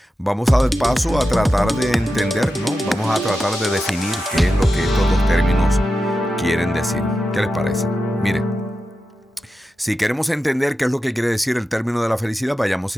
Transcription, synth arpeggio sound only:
0.48 0.53 G4 medium
0.60 0.71 D5 loud
0.72 0.81 D4 medium
0.85 0.93 G4 medium
0.96 1.05 A#5 medium
1.09 1.20 D4 medium
1.21 1.33 D5 medium
1.33 1.38 A#4 loud
1.45 1.56 D5 medium
1.58 1.69 D5 loud
1.70 1.81 D4 medium
1.82 1.91 G4 medium
1.94 2.03 A#5 medium
2.06 2.18 D4 medium
2.18 2.27 A#4 medium
2.31 2.36 D5 medium
2.43 2.55 D5 medium
2.55 2.67 G4 medium
2.67 2.79 D4 medium
2.80 2.88 G4 medium
2.92 3.03 G4 medium
3.04 3.15 D4 medium
3.16 3.21 F4 medium
3.28 3.33 D5 medium
3.40 3.52 D5 medium
3.53 3.64 G4 medium
3.65 3.74 G4 medium
3.77 3.82 G4 medium
3.89 4.01 G4 medium
4.02 4.13 D4 medium
4.14 4.19 F4 medium
4.26 4.31 D5 medium
4.38 4.52 G4 medium
4.62 4.76 G4 medium

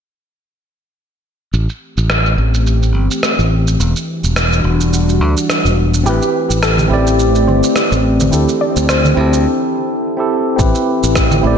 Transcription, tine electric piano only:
6.04 6.87 C4 medium
6.04 6.88 E4 medium
6.04 6.89 G4 medium
6.09 6.90 B4 medium
6.88 8.28 C4 medium
6.88 8.29 E4 medium
6.88 8.30 G4 medium
6.93 8.31 D5 loud
8.31 8.48 C4 medium
8.31 8.48 E4 medium
8.31 8.49 G4 medium
8.31 8.49 A4 medium
9.15 10.14 C4 medium
9.15 10.15 E4 medium
9.15 10.16 G4 medium
9.21 10.17 A4 medium
10.17 10.55 C4 medium
10.17 10.56 E4 medium
10.17 10.56 G4 medium
10.17 10.57 A4 medium
10.56 11.40 C4 medium
10.56 11.41 E4 medium
10.56 11.42 G4 medium
10.62 11.42 B4 medium
11.41 11.58 C4 medium
11.41 11.58 E4 medium
11.45 11.58 G4 medium
11.45 11.58 D5 medium

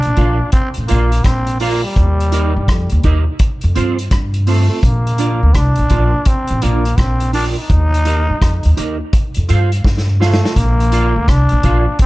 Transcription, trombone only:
0.00 0.52 D4 loud
0.53 0.69 C4 loud
0.88 1.26 A#3 medium
1.24 1.60 C4 loud
1.61 1.82 A#3 medium
1.84 3.23 G3 medium
4.48 4.86 A3 medium
4.84 5.58 A#3 medium
5.56 6.29 D4 loud
6.27 6.64 C4 medium
6.63 7.00 A#3 medium
6.99 7.34 C4 medium
7.34 7.45 D4 loud
7.57 8.96 D#4 loud
10.22 10.59 A3 medium
10.57 11.31 A#3 loud
11.30 12.00 D4 loud
12.02 12.05 C4 loud

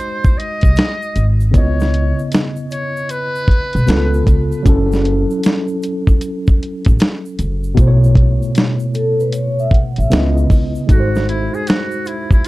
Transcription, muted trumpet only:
0.00 0.39 C5 medium
0.38 1.31 D#5 loud
1.55 2.29 C#5 medium
2.72 3.12 C#5 medium
3.11 4.27 B4 loud
10.90 11.26 F#4 medium
11.29 11.56 E4 medium
11.55 11.69 G#4 medium
11.68 12.09 F#4 medium
12.07 12.32 E4 medium
12.33 12.48 E4 medium

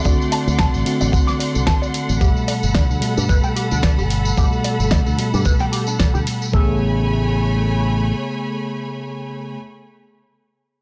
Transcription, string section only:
0.00 2.17 A3 medium
0.00 2.17 D5 medium
0.00 6.50 F#5 medium
0.00 2.17 C6 medium
2.21 6.49 A4 medium
2.21 6.49 B5 medium
6.53 9.58 A3 medium
6.53 9.58 C#5 medium
6.53 9.58 G#5 medium
6.53 9.58 B5 medium

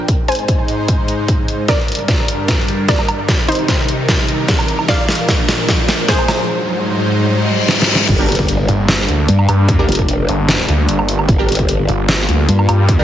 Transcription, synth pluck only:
0.00 0.21 A#4 medium
0.00 0.21 G5 medium
0.28 1.61 C5 medium
0.28 1.61 G#5 medium
1.68 2.21 A#4 medium
1.68 2.21 D5 loud
2.89 3.41 A#4 medium
2.89 3.41 D5 medium
3.48 4.81 D#4 medium
3.48 4.81 C5 medium
4.88 5.41 D5 medium
4.88 5.41 F5 medium
6.08 6.49 G#4 medium
6.08 6.49 C5 medium

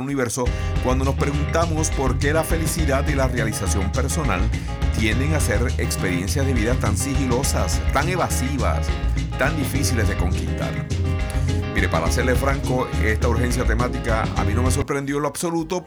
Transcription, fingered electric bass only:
0.47 0.81 F1 medium
0.91 1.25 D#2 medium
1.34 1.56 D#2 medium
1.62 1.85 F1 medium
2.07 2.29 F1 medium
2.50 2.61 F1 medium
2.65 muted fingered electric bass stroke soft
2.79 3.25 D#2 medium
3.23 3.57 D#3 medium
3.66 3.89 D#2 medium
3.94 4.17 D#2 medium
4.25 muted fingered electric bass stroke soft
4.40 4.73 A#1 medium
4.83 5.05 D#2 medium
5.12 5.46 F2 medium
5.55 5.89 D#2 medium
5.98 6.21 D#3 medium
6.28 6.50 F2 medium
6.71 6.94 F2 medium
7.15 7.26 F2 medium
7.30 muted fingered electric bass stroke soft
7.43 7.89 D#2 medium
7.88 8.21 D#3 medium
8.30 8.53 D#2 medium
8.59 8.81 D#2 medium
8.89 muted fingered electric bass stroke soft
9.04 9.37 A#1 medium
9.46 9.69 G2 medium
9.75 10.09 F2 medium
10.19 10.53 D#2 medium
10.62 10.84 D#3 medium
10.91 11.13 F2 loud
11.34 11.57 F2 medium
11.78 11.89 F2 medium
11.92 muted fingered electric bass stroke soft
12.07 12.52 D#2 medium
12.51 12.84 D#3 medium
12.93 13.16 D#2 medium
13.22 13.44 D#2 loud
13.51 muted fingered electric bass stroke soft
13.66 13.99 A#1 medium
14.09 14.31 G2 loud
14.38 14.71 F2 medium

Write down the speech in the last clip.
universo cuando nos preguntamos por qué la felicidad y la realización personal tienden a ser experiencias de vida tan sigilosas, tan evasivas, tan difíciles de conquistar. Mire, para serle franco, esta urgencia temática a mí no me sorprendió en lo absoluto,